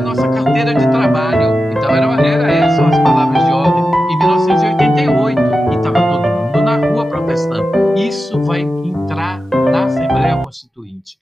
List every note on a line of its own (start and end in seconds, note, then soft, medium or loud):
0.00 0.18 B2 soft
0.18 0.47 C3 soft
0.18 0.35 C5 medium
0.46 0.75 D3 soft
0.46 0.73 F5 medium
0.75 1.04 C3 medium
0.75 1.05 E5 medium
1.03 1.32 B2 soft
1.03 1.30 D5 medium
1.33 1.75 A2 medium
1.33 1.73 E5 medium
1.76 1.91 C5 medium
1.89 2.18 C3 medium
1.89 2.07 E5 medium
2.18 2.47 D3 soft
2.18 2.36 D5 medium
2.48 2.76 E3 medium
2.48 2.63 E5 medium
2.62 2.88 F5 medium
2.78 3.06 D3 medium
2.93 3.07 G5 medium
3.06 3.34 C3 medium
3.06 3.23 A5 medium
3.35 3.64 E3 medium
3.35 3.53 G5 medium
3.64 4.07 F3 soft
3.64 3.93 A5 medium
3.93 4.22 B5 medium
4.21 4.50 F#3 medium
4.21 4.38 A5 medium
4.50 4.78 E3 soft
4.50 4.80 G5 medium
4.79 5.07 D3 medium
4.79 4.97 F#5 medium
5.08 5.37 C3 soft
5.08 5.26 E5 medium
5.37 5.65 B2 soft
5.37 5.52 D5 medium
5.53 5.67 F#5 medium
5.66 5.94 A2 soft
5.95 6.38 F3 medium
5.95 6.25 F5 medium
6.24 6.54 D5 medium
6.54 6.97 D3 soft
6.54 6.84 E5 medium
6.83 7.13 D5 medium
7.13 7.57 E3 soft
7.13 7.28 C5 medium
7.28 7.58 B4 soft
7.58 7.73 C5 soft
7.73 8.16 G3 soft
7.73 8.22 B3 soft
7.73 8.22 G4 soft
7.73 8.94 D5 medium
8.34 8.76 D3 soft
8.94 9.36 G2 soft
9.52 10.00 C3 soft
9.52 10.45 C4 soft
9.52 9.67 C5 medium
9.67 9.93 D5 medium
9.96 10.11 E5 soft
10.10 10.45 C2 soft
10.10 10.25 G5 medium
10.24 10.45 F5 medium